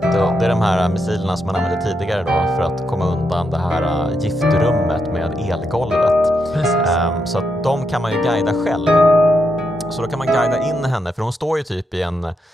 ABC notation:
X:1
M:3/4
L:1/8
Q:1/4=82
K:Bblyd
V:1 name="Harp"
[Ge]4 [Af]2 | [Bg]4 [Ec]2 | [Fd]4 [G_e]2 | [_Af]4 [DB]2 |
[K:Am] [^G_e]4 [G=e]2 |]
V:2 name="Harp"
[F,,,F,,G,A,CFAc]2 G,2 [A,C]2 | C,,2 E,2 [B,D]2 | [_E,,,_E,,]2 G,2 [B,F]2 | B,,,2 _A,2 C2 |
[K:Am] A,,,2 ^G,2 [B,^C]2 |]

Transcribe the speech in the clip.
Det, Ja. det är de här missilerna som man använde tidigare då för att komma undan det här äh, giftrummet med elgolvet. Ehm, så att de kan man ju guida själv. Så då kan man guida in henne, för hon står ju typ i en